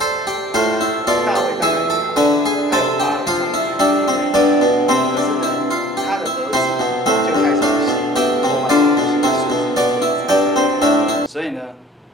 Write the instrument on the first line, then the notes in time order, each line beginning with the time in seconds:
harpsichord
0.01 A4 C5
0.27 G4
0.54 A2 F4 C5
0.81 E4
1.07 B2 F4 D5
1.35 G4
1.62 E3 G#4 E5
1.90 A4
2.16 D3 B4 G#5
2.46 G#4
2.72 C3 A4 A5
3.00 G4
3.27 F3 F4 F5
3.54 E4
3.79 G3 D4 E5
4.08 C4
4.34 G2 B3 D5
4.62 B2
4.89 C3 C4 E5
5.17 D4
5.43 E4
5.71 F4
5.97 G4
6.26 E4
6.53 C3 E4 C5
6.80 B2
7.06 A2 C4 E5
7.35 G2
7.62 A2 D4 F5
7.88 B2
8.16 B2 G4 E5
8.43 C3
8.69 D3 F4 D5
8.97 B2
9.23 C3 E4
9.50 B2
9.76 B2 F#4 D5
10.02 E4
10.29 G2 D4 G5
10.56 C4
10.82 A2 D4 E5
11.09 E4